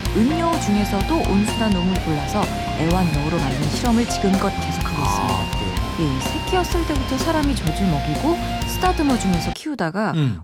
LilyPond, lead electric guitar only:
\new Staff \with { instrumentName = "Lead electric guitar" } { \time 4/4 \tempo 4 = 126 r8 f''8 g''4 aes''4 bes''4 | g''4 f''4 aes''4. r8 | r8 f''8 g''4 aes''4 bes''4 | c'''4 bes''4 c'''4. r8 |
f''2 bes''8 aes''8 g''4 | }